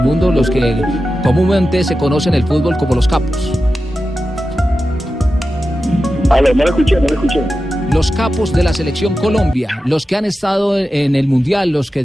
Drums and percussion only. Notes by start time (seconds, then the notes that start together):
2.92 kick, closed hi-hat
3.12 closed hi-hat
3.33 closed hi-hat
3.54 kick, closed hi-hat
3.75 finger snap, closed hi-hat
3.96 closed hi-hat
4.17 closed hi-hat
4.38 closed hi-hat
4.58 kick, closed hi-hat
4.79 closed hi-hat
5.00 closed hi-hat
5.21 kick, closed hi-hat
5.42 finger snap, closed hi-hat
5.63 closed hi-hat
5.83 closed hi-hat
6.04 closed hi-hat
6.25 kick, closed hi-hat
6.46 closed hi-hat
6.67 closed hi-hat
6.87 kick, closed hi-hat
7.08 finger snap, closed hi-hat
7.29 closed hi-hat
7.50 closed hi-hat
7.71 closed hi-hat
7.92 kick, closed hi-hat
8.12 closed hi-hat
8.33 closed hi-hat
8.54 kick, closed hi-hat
8.61 closed hi-hat
8.68 closed hi-hat
8.75 finger snap, closed hi-hat
8.96 closed hi-hat
9.17 closed hi-hat
9.38 kick, closed hi-hat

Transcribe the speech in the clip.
Mundo, los que comúnmente se conocen en el fútbol como los capos. Ah, no lo escuché, no lo escuché. Los capos de la selección Colombia, los que han estado en el Mundial, los que